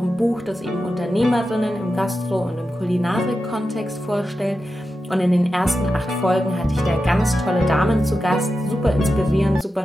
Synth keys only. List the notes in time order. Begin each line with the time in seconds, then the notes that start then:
Already playing: D3 A3 F#4 C#5
0.65 D3 A3 F#4 D5
1.20 B2 B3 A4
1.25 D5
3.14 D3 A3 F#4
3.19 C#5
5.65 B2 B3 A4 D5
6.07 B2 B3 A4 D5
6.76 B2 B3 A4 C#5
6.85 D5
7.05 E5 A5
7.20 F#5 B5
7.33 D5 G#5
7.47 C#5 F#5
7.59 D3 A3 F#4 C#5
8.30 D3 A3 F#4 B4
8.98 D3 A3 E4 C#5
9.07 F#4
9.55 A5